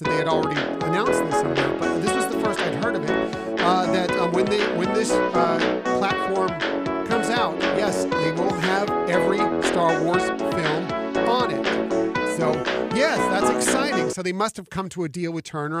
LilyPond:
<<
  \new Staff \with { instrumentName = "Horn section" } { \time 4/4 \key e \major \tempo 4 = 119 b'8 r16 gis'16 r8 gis'8 b'8 gis'16 r8. fis'16 r16 | fis'8 r16 e'16 r8 e'8 fis'8 fis'16 r4 r16 | b'8 r16 a'16 r8 a'8 b'8 gis'16 r8. fis'16 r16 | fis'8 r16 e'16 r8 e'8 fis'8 fis'16 r4 r16 |
b'8 r16 gis'16 r8 gis'8 b'8 gis'16 r8. fis'16 r16 | fis'8 r16 e'16 r8 e'8 fis'8 fis'16 r4 r16 | b'8 r16 a'16 r8 a'8 b'8 gis'16 r8. fis'16 r16 | }
  \new Staff \with { instrumentName = "Grand piano" } { \time 4/4 \key e \major <gis b cis' e' fis'>16 r16 <gis b cis' e' fis'>16 r16 <gis b cis' e' fis'>16 r16 <gis b cis' e' gis'>16 r16 <gis b cis' e' fis'>16 r16 <gis b cis' e' gis'>16 r16 <gis b cis' e' fis'>16 r16 <gis b cis' e' fis'>16 r16 | <fis a cis' e' fis'>16 r16 <fis a cis' e' fis'>16 r16 <fis a cis' e' fis'>16 r16 <fis a cis' e' fis'>16 r16 <fis a cis' e' fis'>16 r16 <fis a cis' e' fis'>16 r16 <fis a cis' e' fis'>16 r16 <fis a cis' e' a'>16 r16 | <fis a b dis' fis'>16 r16 <fis a b dis' a'>16 r16 <fis a b dis' fis'>16 r16 <fis a b dis' fis'>16 r16 <fis a b dis' fis'>16 r16 <fis a b dis' fis'>16 r16 <fis a b dis' a'>16 r16 <fis a b dis' fis'>16 r16 | <fis a cis' e' fis'>16 r16 <fis a cis' e' fis'>16 r16 <fis a cis' e' a'>16 r16 <fis a cis' e' fis'>16 r16 <fis a cis' e' a'>16 r16 <fis a cis' e' fis'>16 r16 <fis a cis' e' fis'>16 r16 <fis a cis' e' fis'>16 r16 |
<gis b cis' e' fis'>16 r16 <gis b cis' e' fis'>16 r16 <gis b cis' e' fis'>16 r16 <gis b cis' e' fis'>16 r16 <gis b cis' e' gis'>16 r16 <gis b cis' e' gis'>16 r16 <gis b cis' e' fis'>16 r16 <gis b cis' e' fis'>16 r16 | <fis a cis' e' fis'>16 r16 <fis a cis' e' gis'>16 r16 <fis a cis' e' fis'>16 r16 <fis a cis' e' fis'>16 r16 <fis a cis' e' fis'>16 r16 <fis a cis' e' fis'>16 r16 <fis a cis' e' fis'>16 r16 <fis a cis' e' fis'>16 r16 | <fis a b dis' fis'>16 r16 <fis a b dis' gis'>16 r16 <fis a b dis' fis'>16 r16 <fis a b dis' fis'>16 r16 <fis a b dis' fis'>16 r16 <fis a b dis' fis'>16 r16 <fis a b dis' fis'>16 r16 <fis a b dis' fis'>16 r16 | }
  \new Staff \with { instrumentName = "Supersaw synth" } { \time 4/4 \key e \major << { <e gis'>1 | r1 | b1 | <fis e' a'>1 |
<e gis'>1 | r1 | r1 | } \\ { cis'1 | a1~ | a1 | r1 |
cis'1 | a1~ | a1 | } >> }
  \new Staff \with { instrumentName = "Tuba" } { \clef bass \time 4/4 \key e \major e,,8 e,16 e,16 e,,8 e,8 e,,8 e,16 e,16 e,,8 e,8 | a,,8 a,16 a,16 a,,8 a,8 a,,8 a,16 a,16 a,,8 a,8 | b,,8 b,16 b,16 b,,8 b,8 b,,8 b,16 b,16 b,,8 b,8 | fis,,8 fis,16 r16 fis,,8 fis,8 fis,,8 fis,16 fis,16 fis,,8 fis,8 |
e,,8 e,16 e,16 e,,8 e,8 e,,8 e,16 e,16 e,,8 e,8 | a,,8 a,16 a,16 a,,8 a,8 a,,8 a,16 a,16 a,,8 a,8 | b,,8 b,16 b,16 b,,8 r8 b,,8 b,16 b,16 b,,8 b,8 | }
  \new DrumStaff \with { instrumentName = "Drums" } \drummode { \time 4/4 <hh bd>8 hh16 bd16 <hc hh>8 <hh bd>8 hh8 hh8 <hc hh>8 hho8 | <hh bd>8 hh16 bd16 <hc hh>8 <hh bd>8 hh8 <hh bd>8 <hc hh>8 hho8 | <hh bd>8 hh16 bd16 <hc hh>8 <hh bd>8 hh8 hh8 <hc hh>8 hho8 | <hh bd>8 hh16 bd16 <hc hh>8 <hh bd>8 <hh bd>8 <hh bd>8 <hc hh>8 hho8 |
<hh bd>8 hh16 bd16 <hc hh>8 <hh bd>8 hh8 hh8 <hc hh>8 hho8 | <hh bd>8 hh16 bd16 <hc hh>8 <hh bd>8 hh8 <hh bd>8 <hc hh>8 hho8 | <hh bd>8 hh16 bd16 <hc hh>8 <hh bd>8 hh8 hh8 <hc hh>8 hho8 | }
>>